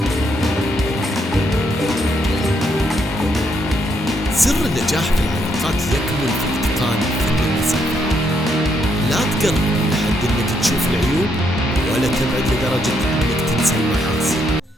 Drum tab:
HH |oooooooo|oooooooo|oooooooo|oooooooo|
SD |--o---o-|--o---o-|--o---o-|--o---o-|
T2 |--------|--------|--------|--------|
FT |--------|--------|--------|--------|
BD |o---o--o|o---o--o|o---o--o|o---o--o|

HH |oooooooo|oooooooo|oooooooo|oooo----|
SD |--o---o-|--o---o-|--o---o-|--o-o---|
T2 |--------|--------|--------|------o-|
FT |--------|--------|--------|-------o|
BD |o---o--o|o---o--o|o---o--o|o---o---|

HH |oooooooo|oooooooo|
SD |--o---o-|--o---o-|
T2 |--------|--------|
FT |--------|--------|
BD |o---o--o|o---o--o|